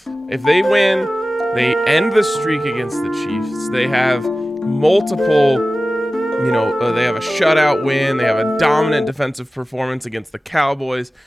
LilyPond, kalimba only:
\new Staff \with { instrumentName = "Kalimba" } { \time 12/8 \key c \mixolydian \tempo 4. = 105 << { r4 a''4. r4 f''4 bes'8 g''4~ | g''8 r8 bes'4. r2 f'8 d''4~ | d''8 r8 f''4. r2 c''8 a''4~ | a''8 r8 d''4. r4 e''4 a'8 f''4 | } \\ { c'4 r8 c''4 g'8 r4 bes4 bes'4 | d4 r8 d'4 a8 r4 f4 f'4 | a4 r8 a'4 e'8 r4 c'4 c''4 | f4 r8 f'4 c'8 r4 a4 a'4 | } >> }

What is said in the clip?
if they win they end the streak against the Chiefs. They have multiple, you know, uh, they have a shutout win. They have a dominant defensive performance against the Cowboys